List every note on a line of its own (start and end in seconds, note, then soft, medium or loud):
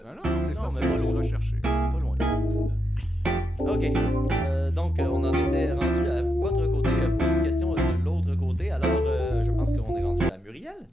0.24 0.57 D2 medium
0.24 0.45 D3 soft
0.24 0.45 F3 soft
0.24 0.45 C4 soft
0.24 0.45 E4 soft
0.59 0.92 C#2 medium
0.81 0.93 D3 soft
0.81 0.93 F3 soft
0.81 1.26 C4 soft
0.81 0.94 C4 medium
0.81 1.26 E4 soft
0.81 0.94 E4 medium
0.81 1.27 F4 soft
0.81 1.27 A4 soft
0.94 1.60 A1 medium
1.63 2.30 C2 medium
1.63 1.84 A#3 soft
1.63 1.85 E4 soft
1.63 1.85 G#4 soft
2.20 2.65 A#3 medium
2.20 2.32 A#3 soft
2.20 2.65 D#4 soft
2.20 2.66 E4 medium
2.20 2.33 E4 soft
2.20 2.66 G#4 medium
2.20 2.33 G#4 soft
2.32 2.99 G#1 medium
3.03 3.56 F1 medium
3.25 3.37 F3 medium
3.25 3.37 A3 medium
3.25 3.37 D4 medium
3.25 3.37 G4 medium
3.59 3.66 F1 soft
3.59 4.04 C4 medium
3.59 4.04 D4 medium
3.59 4.05 G4 medium
3.59 4.05 A4 medium
3.71 4.38 A1 medium
3.95 4.06 F3 medium
3.95 4.06 A3 medium
3.95 4.07 D4 medium
3.95 4.07 G4 medium
4.06 4.27 C4 medium
4.06 4.27 D4 medium
4.06 4.28 G4 soft
4.06 4.28 C5 medium
4.30 4.41 E3 medium
4.30 4.42 A3 medium
4.30 4.42 D4 medium
4.30 4.42 G4 medium
4.41 5.07 E2 medium
4.98 5.44 C#4 medium
4.98 5.44 F4 soft
4.98 5.44 G4 medium
4.98 5.44 A#4 medium
5.11 5.44 D#2 medium
5.33 5.45 D#3 soft
5.33 5.45 C#4 medium
5.33 5.45 F4 medium
5.33 5.45 G4 medium
5.45 5.79 C#2 medium
5.45 5.66 C#4 medium
5.45 5.66 F4 medium
5.45 5.67 G4 medium
5.45 5.67 C#5 medium
5.50 5.71 D#4 medium
5.71 6.42 F4 medium
5.81 6.47 D2 medium
5.81 6.01 D3 medium
5.81 6.01 F3 medium
5.81 6.02 C4 medium
5.81 6.02 E4 medium
6.42 6.75 G4 loud
6.51 7.17 A1 medium
6.76 6.87 G4 medium
6.85 7.05 D3 medium
6.85 7.06 F3 medium
6.85 7.06 C4 medium
6.85 7.06 E4 medium
6.89 7.22 E4 medium
7.20 7.73 D2 medium
7.20 7.40 D3 soft
7.20 7.40 F3 medium
7.20 7.41 C4 medium
7.20 7.41 E4 medium
7.20 7.87 E4 medium
7.77 7.89 C2 medium
7.77 7.88 D3 medium
7.77 7.89 F3 medium
7.77 7.89 C4 medium
7.77 7.89 E4 medium
7.90 8.56 F2 medium
8.59 9.25 D2 medium
8.83 8.94 D3 medium
8.83 8.94 F3 medium
8.83 8.94 C4 medium
8.83 8.94 E4 medium
8.83 9.16 A4 loud
9.19 9.31 G4 medium
9.29 9.82 A1 medium
9.29 9.53 F4 medium
9.54 9.62 E4 medium
9.61 9.64 C#4 medium
9.67 9.76 D4 medium
9.86 9.92 A1 soft
9.86 10.20 F4 medium
9.98 10.29 F1 medium
10.20 10.29 D3 medium
10.20 10.29 F3 medium
10.20 10.29 C4 medium
10.20 10.29 E4 medium
10.20 10.29 G4 medium